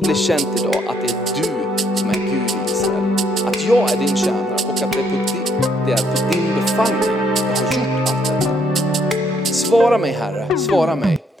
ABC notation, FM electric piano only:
X:1
M:4/4
L:1/8
Q:"Swing 16ths" 1/4=86
K:G
V:1 name="FM electric piano"
[G,FAB]6 [G,FAB]2 | [G,FAB]6 [G,FAB]2 | [C,CA_e]6 [C,CAe]2 | [D,CFd]4 z4 |]